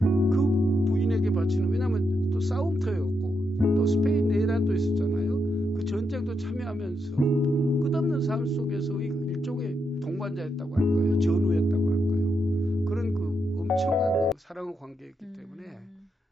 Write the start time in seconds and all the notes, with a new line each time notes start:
0.01 F#2 A3 C#4 E4
0.06 F#4
3.59 F#2 A3 C#4 E4
3.64 G#4
7.18 C#3 B3 D#4 E4
7.23 G#4
10.76 F#2 A3 C#4 E4
10.81 G#4
13.70 C#5 F#5
13.92 B4 E5
14.14 G#4 C#5